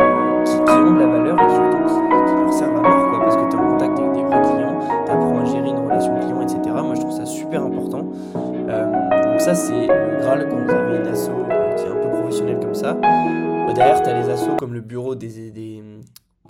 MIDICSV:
0, 0, Header, 1, 3, 480
1, 0, Start_track
1, 0, Key_signature, 5, "major"
1, 0, Tempo, 712589
1, 944, Time_signature, 3, 2, 24, 8
1, 1433, Tempo, 744417
1, 3353, Tempo, 803213
1, 7193, Tempo, 768246
1, 9103, End_track
2, 0, Start_track
2, 0, Title_t, "Grand piano"
2, 0, Program_c, 0, 0
2, 0, Control_c, 0, 64, 127
2, 0, Note_on_c, 0, 35, 62
2, 0, Note_on_c, 0, 54, 50
2, 0, Note_on_c, 0, 59, 48
2, 0, Note_on_c, 0, 71, 67
2, 0, Note_on_c, 0, 73, 78
2, 0, Note_on_c, 0, 78, 72
2, 0, Note_on_c, 0, 83, 92
2, 0, Note_on_c, 0, 85, 87
2, 3, Note_on_c, 0, 63, 52
2, 439, Note_off_c, 0, 73, 0
2, 444, Note_off_c, 0, 59, 0
2, 445, Note_off_c, 0, 54, 0
2, 446, Note_off_c, 0, 63, 0
2, 456, Note_on_c, 0, 87, 84
2, 461, Note_off_c, 0, 85, 0
2, 465, Note_off_c, 0, 83, 0
2, 465, Note_on_c, 0, 75, 71
2, 465, Note_on_c, 0, 83, 65
2, 473, Note_on_c, 0, 54, 45
2, 476, Note_on_c, 0, 59, 49
2, 480, Note_on_c, 0, 63, 52
2, 915, Note_off_c, 0, 75, 0
2, 915, Note_off_c, 0, 83, 0
2, 919, Note_off_c, 0, 54, 0
2, 921, Note_off_c, 0, 59, 0
2, 923, Note_off_c, 0, 63, 0
2, 930, Note_on_c, 0, 82, 88
2, 935, Note_off_c, 0, 78, 0
2, 935, Note_on_c, 0, 78, 64
2, 938, Note_off_c, 0, 87, 0
2, 938, Note_on_c, 0, 70, 68
2, 947, Note_on_c, 0, 34, 63
2, 956, Control_c, 0, 64, 0
2, 959, Note_off_c, 0, 35, 0
2, 962, Note_off_c, 0, 71, 0
2, 1065, Control_c, 0, 64, 127
2, 1401, Note_off_c, 0, 78, 0
2, 1403, Note_off_c, 0, 70, 0
2, 1419, Note_on_c, 0, 83, 86
2, 1420, Note_off_c, 0, 34, 0
2, 1426, Note_off_c, 0, 82, 0
2, 1428, Note_on_c, 0, 71, 64
2, 1435, Note_on_c, 0, 54, 49
2, 1439, Note_on_c, 0, 61, 46
2, 1878, Note_off_c, 0, 71, 0
2, 1882, Note_off_c, 0, 54, 0
2, 1884, Note_off_c, 0, 61, 0
2, 1892, Note_on_c, 0, 85, 83
2, 1900, Note_off_c, 0, 83, 0
2, 1900, Note_on_c, 0, 73, 66
2, 1900, Note_on_c, 0, 82, 62
2, 1907, Note_on_c, 0, 54, 45
2, 1910, Note_on_c, 0, 61, 46
2, 2125, Note_off_c, 0, 73, 0
2, 2125, Note_off_c, 0, 82, 0
2, 2130, Note_on_c, 0, 76, 69
2, 2137, Note_on_c, 0, 64, 60
2, 2138, Note_off_c, 0, 85, 0
2, 2359, Note_off_c, 0, 54, 0
2, 2361, Note_off_c, 0, 61, 0
2, 2364, Note_off_c, 0, 64, 0
2, 2370, Note_on_c, 0, 78, 64
2, 2376, Note_on_c, 0, 66, 58
2, 2377, Note_off_c, 0, 76, 0
2, 2383, Note_on_c, 0, 32, 59
2, 2394, Control_c, 0, 64, 0
2, 2481, Control_c, 0, 64, 127
2, 2834, Note_off_c, 0, 66, 0
2, 2846, Note_on_c, 0, 80, 80
2, 2848, Note_off_c, 0, 32, 0
2, 2855, Note_on_c, 0, 68, 54
2, 2856, Note_off_c, 0, 78, 0
2, 2856, Note_on_c, 0, 75, 55
2, 2863, Note_on_c, 0, 51, 43
2, 2866, Note_on_c, 0, 59, 39
2, 2868, Note_on_c, 0, 63, 47
2, 3198, Note_off_c, 0, 68, 0
2, 3199, Note_off_c, 0, 75, 0
2, 3219, Note_off_c, 0, 80, 0
2, 3220, Note_on_c, 0, 82, 62
2, 3232, Note_on_c, 0, 70, 50
2, 3327, Note_off_c, 0, 51, 0
2, 3328, Note_off_c, 0, 59, 0
2, 3330, Note_off_c, 0, 63, 0
2, 3342, Note_on_c, 0, 80, 62
2, 3346, Note_off_c, 0, 70, 0
2, 3348, Note_on_c, 0, 68, 53
2, 3348, Note_on_c, 0, 76, 47
2, 3349, Note_off_c, 0, 82, 0
2, 3356, Note_on_c, 0, 52, 31
2, 3358, Note_on_c, 0, 40, 48
2, 3362, Note_on_c, 0, 59, 35
2, 3364, Note_on_c, 0, 61, 34
2, 3365, Control_c, 0, 64, 0
2, 3481, Control_c, 0, 64, 127
2, 3809, Note_off_c, 0, 68, 0
2, 3809, Note_off_c, 0, 76, 0
2, 3813, Note_off_c, 0, 52, 0
2, 3816, Note_off_c, 0, 59, 0
2, 3817, Note_off_c, 0, 61, 0
2, 3824, Note_off_c, 0, 40, 0
2, 3828, Note_on_c, 0, 78, 59
2, 3831, Note_off_c, 0, 80, 0
2, 3835, Note_on_c, 0, 75, 47
2, 3836, Note_on_c, 0, 66, 48
2, 3843, Note_on_c, 0, 42, 46
2, 3847, Control_c, 0, 64, 0
2, 3963, Control_c, 0, 64, 127
2, 4311, Note_off_c, 0, 42, 0
2, 4333, Note_on_c, 0, 51, 36
2, 4334, Note_on_c, 0, 59, 36
2, 4337, Note_on_c, 0, 63, 39
2, 4780, Note_off_c, 0, 66, 0
2, 4780, Note_off_c, 0, 75, 0
2, 4786, Note_off_c, 0, 51, 0
2, 4786, Note_off_c, 0, 59, 0
2, 4788, Note_off_c, 0, 63, 0
2, 4800, Note_off_c, 0, 78, 0
2, 4807, Note_on_c, 0, 42, 42
2, 4808, Note_on_c, 0, 49, 31
2, 4813, Note_on_c, 0, 58, 33
2, 4815, Note_on_c, 0, 66, 34
2, 4817, Control_c, 0, 64, 0
2, 4904, Control_c, 0, 64, 127
2, 5266, Note_off_c, 0, 49, 0
2, 5268, Note_off_c, 0, 58, 0
2, 5270, Note_off_c, 0, 66, 0
2, 5275, Note_off_c, 0, 42, 0
2, 5292, Note_on_c, 0, 35, 58
2, 5298, Control_c, 0, 64, 0
2, 5387, Control_c, 0, 64, 127
2, 5419, Note_on_c, 0, 66, 41
2, 5518, Note_on_c, 0, 76, 64
2, 5532, Note_on_c, 0, 63, 36
2, 5608, Note_off_c, 0, 66, 0
2, 5642, Note_on_c, 0, 78, 64
2, 5644, Note_off_c, 0, 76, 0
2, 5650, Note_on_c, 0, 61, 39
2, 5721, Note_off_c, 0, 63, 0
2, 5748, Note_on_c, 0, 75, 85
2, 5762, Note_on_c, 0, 63, 50
2, 5763, Note_off_c, 0, 78, 0
2, 5767, Note_off_c, 0, 61, 0
2, 5884, Note_on_c, 0, 64, 40
2, 5950, Note_off_c, 0, 63, 0
2, 5998, Note_on_c, 0, 63, 41
2, 5999, Note_off_c, 0, 64, 0
2, 6115, Note_on_c, 0, 66, 45
2, 6184, Note_off_c, 0, 63, 0
2, 6213, Note_on_c, 0, 73, 80
2, 6221, Note_off_c, 0, 75, 0
2, 6230, Note_on_c, 0, 51, 44
2, 6301, Note_off_c, 0, 66, 0
2, 6355, Note_on_c, 0, 49, 38
2, 6417, Note_off_c, 0, 51, 0
2, 6467, Note_on_c, 0, 51, 47
2, 6468, Note_off_c, 0, 49, 0
2, 6586, Note_on_c, 0, 59, 42
2, 6654, Note_off_c, 0, 51, 0
2, 6678, Note_off_c, 0, 35, 0
2, 6688, Note_on_c, 0, 71, 78
2, 6692, Note_off_c, 0, 73, 0
2, 6702, Note_off_c, 0, 59, 0
2, 6702, Note_on_c, 0, 35, 55
2, 6712, Control_c, 0, 64, 0
2, 6822, Note_on_c, 0, 64, 47
2, 6826, Control_c, 0, 64, 127
2, 6943, Note_on_c, 0, 68, 47
2, 7022, Note_off_c, 0, 64, 0
2, 7073, Note_on_c, 0, 66, 44
2, 7144, Note_off_c, 0, 68, 0
2, 7176, Note_on_c, 0, 76, 83
2, 7188, Note_off_c, 0, 71, 0
2, 7190, Note_on_c, 0, 68, 51
2, 7195, Note_off_c, 0, 66, 0
2, 7319, Note_on_c, 0, 70, 48
2, 7391, Note_off_c, 0, 68, 0
2, 7442, Note_off_c, 0, 70, 0
2, 7446, Note_on_c, 0, 68, 49
2, 7565, Note_on_c, 0, 64, 48
2, 7637, Note_off_c, 0, 68, 0
2, 7676, Note_on_c, 0, 56, 52
2, 7755, Note_off_c, 0, 64, 0
2, 7791, Note_on_c, 0, 54, 42
2, 7869, Note_off_c, 0, 56, 0
2, 7910, Note_off_c, 0, 76, 0
2, 7910, Note_on_c, 0, 56, 52
2, 7914, Note_off_c, 0, 54, 0
2, 8026, Note_on_c, 0, 59, 46
2, 8104, Note_off_c, 0, 56, 0
2, 8131, Note_on_c, 0, 80, 98
2, 8132, Note_off_c, 0, 35, 0
2, 8148, Note_on_c, 0, 40, 65
2, 8150, Note_off_c, 0, 59, 0
2, 8167, Control_c, 0, 64, 0
2, 8258, Control_c, 0, 64, 127
2, 8267, Note_on_c, 0, 64, 53
2, 8381, Note_on_c, 0, 68, 43
2, 8462, Note_off_c, 0, 64, 0
2, 8504, Note_on_c, 0, 66, 51
2, 8579, Note_off_c, 0, 68, 0
2, 8613, Note_on_c, 0, 78, 97
2, 8620, Note_off_c, 0, 80, 0
2, 8628, Note_off_c, 0, 66, 0
2, 8630, Note_on_c, 0, 68, 62
2, 8749, Note_on_c, 0, 70, 44
2, 8823, Note_off_c, 0, 68, 0
2, 8868, Note_on_c, 0, 68, 56
2, 8871, Note_off_c, 0, 70, 0
2, 8996, Note_on_c, 0, 64, 52
2, 9064, Note_off_c, 0, 68, 0
2, 9087, Note_off_c, 0, 40, 0
2, 9103, Note_off_c, 0, 64, 0
2, 9103, Note_off_c, 0, 78, 0
2, 9103, End_track
3, 0, Start_track
3, 0, Title_t, "French horn"
3, 0, Program_c, 1, 60
3, 0, Note_on_c, 1, 63, 77
3, 942, Note_off_c, 1, 63, 0
3, 946, Note_on_c, 1, 66, 66
3, 1185, Note_on_c, 1, 64, 65
3, 1196, Note_off_c, 1, 66, 0
3, 1429, Note_on_c, 1, 63, 62
3, 1439, Note_off_c, 1, 64, 0
3, 1905, Note_on_c, 1, 61, 57
3, 1915, Note_off_c, 1, 63, 0
3, 2370, Note_off_c, 1, 61, 0
3, 2374, Note_on_c, 1, 63, 65
3, 2618, Note_on_c, 1, 61, 58
3, 2628, Note_off_c, 1, 63, 0
3, 3173, Note_off_c, 1, 61, 0
3, 3352, Note_on_c, 1, 59, 51
3, 3595, Note_on_c, 1, 61, 49
3, 3604, Note_off_c, 1, 59, 0
3, 3829, Note_on_c, 1, 63, 53
3, 3838, Note_off_c, 1, 61, 0
3, 5042, Note_off_c, 1, 63, 0
3, 9103, End_track
0, 0, End_of_file